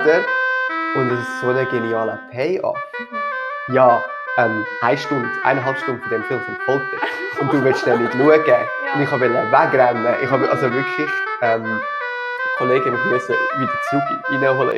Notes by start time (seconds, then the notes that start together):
0.07 B4
0.27 C5
0.69 E4
1.11 C4
2.74 D5
2.94 B4
3.13 D5
3.32 C5
3.50 D5
3.70 E5
3.89 C5
4.08 D5
4.27 C5
4.66 B4
5.04 A4
5.23 G4
5.43 F#4
5.62 D4
5.81 E4
6.02 G4
6.21 F#4
6.59 G4
6.98 B4
7.35 E4
7.54 G4
7.93 A4
8.11 B4
8.30 D5
8.68 C5
8.86 B4
9.22 A4
9.59 G4
9.78 F#4
9.95 E4
10.13 F#4
10.33 E4
10.70 F#4
11.07 G4
11.26 A4
11.45 B4
11.64 C5
11.82 D5
12.01 B4
12.39 C5
12.57 D5
12.77 E5
12.93 C5
13.13 D5
13.31 C5
13.50 E5
13.68 D5
13.87 F5
14.06 E5
14.24 C5
14.63 D5